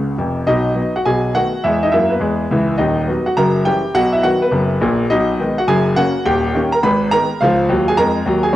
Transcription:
0.00 0.14 C#2 medium
0.00 0.15 C#3 medium
0.00 0.15 F#5 medium
0.00 0.15 C#6 medium
0.00 0.18 F#6 medium
0.18 0.42 F1 medium
0.18 0.42 F2 medium
0.47 0.72 B1 medium
0.47 0.72 B2 medium
0.47 0.92 D#4 medium
0.47 0.96 D#5 medium
0.75 0.92 F#3 medium
0.75 0.92 B3 medium
0.96 1.06 F#4 medium
0.96 1.06 F#5 medium
1.05 1.30 B1 medium
1.05 1.31 B2 medium
1.05 1.33 G#4 medium
1.05 1.35 G#5 medium
1.35 1.51 D#3 medium
1.35 1.51 A3 soft
1.35 1.51 B3 medium
1.35 1.62 F#4 medium
1.35 1.64 F#5 loud
1.64 1.87 E2 medium
1.64 1.88 G#3 medium
1.64 1.82 E4 medium
1.64 1.83 E5 medium
1.83 1.93 D#4 medium
1.83 1.93 D#5 medium
1.92 2.16 F#2 medium
1.92 2.16 A#3 medium
1.92 2.11 E4 medium
1.92 2.11 E5 medium
2.10 2.75 B3 medium
2.10 2.78 B4 medium
2.20 2.44 E2 medium
2.20 2.44 G#3 medium
2.51 2.74 C#2 medium
2.51 2.75 E3 medium
2.78 3.03 D#1 medium
2.78 3.03 D#2 medium
2.78 3.23 D#4 medium
2.78 3.26 D#5 medium
3.07 3.24 F#3 medium
3.07 3.23 B3 medium
3.26 3.36 F#4 medium
3.26 3.36 F#5 medium
3.37 3.61 F#1 medium
3.37 3.61 F#2 loud
3.37 3.64 A#4 medium
3.37 3.66 A#5 loud
3.65 3.81 E3 medium
3.65 3.81 G3 medium
3.65 3.82 C#4 medium
3.65 3.93 G4 medium
3.65 3.94 G5 loud
3.95 4.20 B1 medium
3.95 4.19 B2 medium
3.95 4.13 F#4 medium
3.95 4.14 F#5 loud
4.12 4.23 E4 medium
4.12 4.23 E5 medium
4.23 4.39 D#3 medium
4.23 4.39 F#3 medium
4.23 4.40 B3 medium
4.23 4.42 F#4 medium
4.23 4.42 F#5 loud
4.42 5.06 B3 medium
4.42 5.10 B4 medium
4.51 4.76 F#1 medium
4.51 4.77 F#2 medium
4.81 5.04 A#1 medium
4.81 5.05 A#2 medium
5.10 5.35 B1 medium
5.10 5.35 B2 medium
5.10 5.55 D#4 medium
5.10 5.58 D#5 loud
5.40 5.56 D#3 medium
5.40 5.56 G#3 medium
5.40 5.56 B3 medium
5.58 5.68 F#4 medium
5.58 5.68 F#5 medium
5.68 5.92 F#1 medium
5.68 5.92 F#2 loud
5.68 5.95 G#4 medium
5.68 5.96 G#5 loud
5.96 6.12 C#3 medium
5.96 6.13 A#3 medium
5.96 6.13 C#4 medium
5.96 6.24 F#4 medium
5.96 6.25 F#5 loud
6.25 6.50 D#1 medium
6.25 6.50 D#2 loud
6.25 6.70 G4 medium
6.25 6.73 G5 loud
6.55 6.71 D#3 medium
6.55 6.71 A#3 medium
6.55 6.71 C#4 medium
6.72 6.83 A#4 medium
6.72 6.82 A#5 medium
6.83 7.07 G#1 medium
6.83 7.07 G#2 medium
6.83 7.10 B4 medium
6.83 7.12 B5 loud
7.11 7.28 D#3 medium
7.11 7.28 G#3 medium
7.11 7.28 B3 medium
7.11 7.39 A#4 medium
7.11 7.40 A#5 loud
7.41 7.64 C#2 medium
7.41 7.66 F3 loud
7.41 7.86 F4 medium
7.41 7.88 F5 loud
7.69 7.92 D#2 medium
7.69 7.92 F#3 medium
7.88 7.98 G#4 medium
7.88 7.98 G#5 loud
7.97 8.21 F2 medium
7.97 8.22 G#3 medium
7.97 8.43 A#4 medium
7.97 8.45 A#5 loud
8.26 8.49 D#2 medium
8.26 8.50 F#3 medium
8.43 8.54 G#4 medium
8.43 8.54 G#5 medium

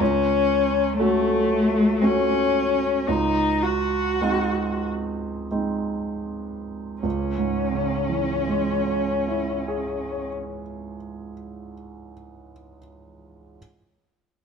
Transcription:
0.00 0.96 C#2 soft
0.00 0.98 C#4 medium
0.99 2.03 A3 medium
0.99 1.98 A3 soft
0.99 1.98 C#4 soft
0.99 1.98 F#4 soft
2.02 3.04 A3 soft
2.02 3.09 C#4 medium
2.02 3.04 C#4 soft
2.02 3.04 F#4 soft
3.08 4.18 C#2 soft
3.08 3.65 D#4 medium
3.63 4.84 F#4 soft
4.21 5.47 G#3 soft
4.21 5.47 C4 soft
4.21 5.48 D#4 soft
5.51 7.00 G#3 soft
5.51 7.00 C4 soft
5.51 7.00 D#4 soft
7.02 10.27 C#2 soft
7.02 10.26 C#4 soft
7.38 10.62 G#2 soft
7.72 10.96 C#3 soft
8.09 11.33 E3 soft
8.48 11.72 G#3 soft
8.86 12.11 C#4 soft
9.28 12.52 E4 soft
9.68 12.77 G#4 soft
10.12 12.78 C#5 soft

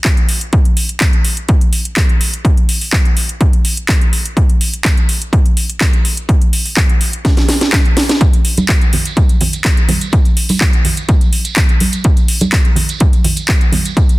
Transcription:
0.04 kick loud
0.04 clap loud
0.04 closed hi-hat medium
0.17 closed hi-hat soft
0.29 open hi-hat loud
0.41 closed hi-hat soft
0.53 kick loud
0.53 closed hi-hat medium
0.65 closed hi-hat soft
0.77 open hi-hat loud
0.89 closed hi-hat soft
1.00 kick loud
1.00 clap loud
1.00 closed hi-hat medium
1.13 closed hi-hat soft
1.25 open hi-hat loud
1.37 closed hi-hat soft
1.49 kick loud
1.49 closed hi-hat medium
1.61 closed hi-hat soft
1.73 open hi-hat loud
1.85 closed hi-hat medium
1.97 kick loud
1.97 clap loud
1.97 closed hi-hat medium
2.09 closed hi-hat soft
2.21 open hi-hat loud
2.34 closed hi-hat soft
2.45 kick loud
2.45 closed hi-hat medium
2.57 closed hi-hat soft
2.69 open hi-hat loud
2.81 open hi-hat medium
2.93 kick loud
2.93 clap loud
3.05 closed hi-hat soft
3.17 open hi-hat loud
3.29 closed hi-hat soft
3.41 kick loud
3.41 closed hi-hat medium
3.53 closed hi-hat soft
3.65 open hi-hat loud
3.77 closed hi-hat medium
3.89 kick loud
3.89 clap loud
3.89 closed hi-hat medium
4.01 closed hi-hat soft
4.13 open hi-hat loud
4.25 closed hi-hat soft
4.37 kick loud
4.37 closed hi-hat medium
4.50 closed hi-hat soft
4.61 open hi-hat loud
4.74 closed hi-hat medium
4.85 kick loud
4.85 clap loud
4.85 closed hi-hat medium
4.97 closed hi-hat soft
5.09 open hi-hat loud
5.22 closed hi-hat medium
5.33 kick loud
5.33 closed hi-hat medium
5.46 closed hi-hat soft
5.57 open hi-hat loud
5.70 closed hi-hat medium
5.81 kick loud
5.81 clap loud
5.81 closed hi-hat medium
5.93 closed hi-hat soft
6.05 open hi-hat loud
6.17 closed hi-hat medium
6.29 kick loud
6.29 closed hi-hat medium
6.42 closed hi-hat soft
6.53 open hi-hat loud
6.66 open hi-hat medium
6.77 kick loud
6.77 clap loud
6.77 closed hi-hat medium
6.89 closed hi-hat soft
7.01 open hi-hat loud
7.13 closed hi-hat medium
7.25 kick loud
7.25 snare medium
7.25 closed hi-hat medium
7.37 snare medium
7.37 closed hi-hat soft
7.49 snare medium
7.49 open hi-hat loud
7.61 snare medium
7.61 closed hi-hat medium
7.73 kick loud
7.73 snare medium
7.73 clap loud
7.73 closed hi-hat medium
7.85 closed hi-hat soft
7.97 snare loud
7.97 open hi-hat loud
8.09 snare medium
8.09 closed hi-hat medium
8.21 kick loud
8.21 closed hi-hat medium
8.21 tambourine medium
8.33 closed hi-hat soft
8.33 tambourine soft
8.45 open hi-hat loud
8.57 closed hi-hat medium
8.57 tambourine medium
8.57 high conga medium
8.69 kick loud
8.69 clap loud
8.69 closed hi-hat medium
8.81 closed hi-hat soft
8.81 tambourine soft
8.93 open hi-hat loud
8.93 low conga medium
9.05 closed hi-hat medium
9.05 tambourine medium
9.17 kick loud
9.17 closed hi-hat medium
9.17 tambourine medium
9.17 high conga medium
9.29 closed hi-hat soft
9.29 tambourine soft
9.41 open hi-hat loud
9.41 low conga medium
9.53 closed hi-hat medium
9.53 tambourine medium
9.65 kick loud
9.65 clap loud
9.65 closed hi-hat medium
9.77 closed hi-hat soft
9.77 tambourine soft
9.88 open hi-hat loud
9.88 high conga medium
9.88 low conga medium
10.01 closed hi-hat medium
10.01 tambourine medium
10.12 kick loud
10.12 closed hi-hat medium
10.12 tambourine medium
10.25 closed hi-hat soft
10.25 tambourine soft
10.37 open hi-hat loud
10.49 open hi-hat medium
10.49 tambourine medium
10.49 high conga medium
10.61 kick loud
10.61 clap loud
10.61 closed hi-hat medium
10.61 tambourine medium
10.73 closed hi-hat soft
10.73 tambourine soft
10.85 open hi-hat loud
10.85 low conga medium
10.97 closed hi-hat medium
10.97 tambourine medium
11.08 kick loud
11.08 closed hi-hat medium
11.08 tambourine medium
11.08 high conga medium
11.21 closed hi-hat soft
11.21 tambourine soft
11.33 open hi-hat loud
11.45 closed hi-hat medium
11.45 tambourine medium
11.56 kick loud
11.56 clap loud
11.56 closed hi-hat medium
11.69 closed hi-hat soft
11.69 tambourine soft
11.80 open hi-hat loud
11.80 high conga loud
11.92 closed hi-hat medium
11.92 tambourine medium
12.04 kick loud
12.04 closed hi-hat medium
12.17 closed hi-hat soft
12.17 tambourine soft
12.28 open hi-hat loud
12.41 closed hi-hat soft
12.41 tambourine medium
12.41 high conga loud
12.52 kick loud
12.52 clap loud
12.52 closed hi-hat medium
12.65 closed hi-hat soft
12.65 tambourine soft
12.76 open hi-hat loud
12.76 low conga medium
12.89 closed hi-hat soft
12.89 tambourine medium
13.00 kick loud
13.00 closed hi-hat medium
13.00 tambourine medium
13.00 high conga medium
13.13 closed hi-hat soft
13.13 tambourine soft
13.24 open hi-hat loud
13.24 low conga medium
13.36 closed hi-hat medium
13.36 tambourine medium
13.48 kick loud
13.48 clap loud
13.48 closed hi-hat medium
13.61 closed hi-hat soft
13.61 tambourine soft
13.72 open hi-hat loud
13.72 high conga medium
13.72 low conga medium
13.85 closed hi-hat soft
13.85 tambourine medium
13.97 kick loud
13.97 closed hi-hat medium
14.09 closed hi-hat soft
14.09 tambourine soft

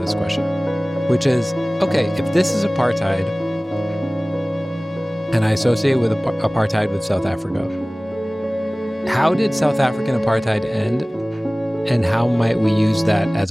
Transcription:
0.06 1.83 G#2 soft
0.06 3.67 E3 medium
0.06 3.67 C#5 soft
0.37 0.85 C#4 soft
0.67 1.15 B4 soft
0.96 1.44 C#5 soft
1.27 1.75 B4 soft
1.56 2.05 E4 soft
1.87 3.67 G#2 soft
2.18 2.67 C#4 soft
2.49 2.98 B4 soft
2.79 3.28 C#5 soft
3.09 3.59 B4 soft
3.40 3.90 E4 soft
3.71 5.56 G#2 soft
3.71 7.25 E3 soft
3.71 7.25 C#5 soft
4.02 4.53 C#4 soft
4.34 4.84 B4 soft
4.65 5.16 C#5 soft
4.97 5.47 B4 soft
5.28 5.79 E4 soft
5.60 7.46 G#2 soft
5.92 6.43 C#4 soft
6.24 6.74 B4 soft
6.55 7.06 C#5 soft
6.86 7.37 B4 soft
7.18 7.50 E4 soft
7.49 9.30 F#2 soft
7.49 11.10 A3 soft
7.49 11.10 C#5 soft
7.81 8.30 C#4 soft
8.12 8.61 A4 soft
8.43 8.92 C#5 soft
8.73 9.21 A4 soft
9.04 9.52 F#4 soft
9.34 9.82 C#3 soft
9.64 10.12 C#4 soft
9.94 10.42 A4 soft
10.24 10.72 C#5 soft
10.54 11.02 A4 soft
10.84 11.14 F#4 soft
11.14 12.90 A2 soft
11.14 13.44 E3 soft
11.14 13.44 C#5 soft
11.45 11.92 C#4 soft
11.74 12.22 A4 soft
12.04 12.52 C#5 soft
12.34 12.82 A4 soft
12.64 13.13 E4 soft
12.94 13.43 E3 soft
13.25 13.44 C#4 soft

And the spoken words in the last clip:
this question, which is okay, if this is apartheid and I associate with apartheid with South Africa, how did South African apartheid end? And how might we use that as